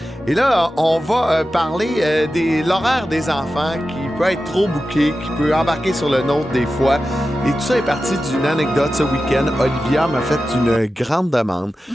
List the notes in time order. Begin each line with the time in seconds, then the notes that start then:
Already playing: A#1 A#2 A#3 C#4 D#4 A#4 C#5 A#5
0.02 F3
0.21 C#4
0.37 A#4
0.55 A#3
0.73 C#4
0.88 D#2 D#3 A#3 D#4 F#4 A#4 D#5 F#5 A#5
1.21 A#3 F#4 A#4 D#5
1.53 D#2 D#3 A#3 C#4 F#4 D#5
1.85 A#3 C4 F#4 A#4 D#5
2.16 F#1 D#2 F#2 D#3 A#3 D#4 F#4 D#5 G#5
2.47 A#3 F#4 A#4 D#5 F#5
2.78 F1 F2 A3 D#4 F4 A4 C5 D#5 F5
3.11 A3 F4 D#5
3.26 F#5
3.41 F1 F2 A3 C4 F4 A4 C5 D#5 A5
3.57 A#5
3.73 A3 F4 D#5 A5
4.03 F1 A1 F2 A2 A3 C4 D#4 F4 D#5 C6
4.35 A3 F4 D#5 C#6
4.51 F6
4.66 A#1 A#2 A#3 C#4 F4 A#4 C#5 D#6
4.97 A#3 D#4 F4 C#5
5.27 A#1 A#2 A#3 F4 F#4 A#4 C#5
5.58 A#3 F4 C#5
5.88 A#1 A#2 A#3 F4 A#4 C#5 C#6
6.19 A#3 F4 C#5 C6
6.47 C#2 C#3 A#3 C#4 F4 C#5 F5 A#5
6.79 A#3 C4 F4 C#5 F5
7.09 C#2 C#3 A#3 F4 C#5
7.40 G#3 A#3 F4 C#5 F5 C#6
7.70 C#2 C#3 A#3 F4 G#4 A#4 C#5 F6
8.02 A#3 F4 F#4 C#5 F5
8.31 C2 C3 A3 C4 F4 A4 C5 D#5 D#6
8.63 A3 D#4 F4 F5
8.91 C2 C3 A3 C#4 D#4 C5 F5
9.24 A3 C4 F4 F5
9.53 C2 C3 A3 F4 C5 F5 C#6
9.84 A3 F4 F5 C6
10.16 C#2 C#3 A#3 F4 C#5 D#5 D#6
10.49 A#3 F4 F5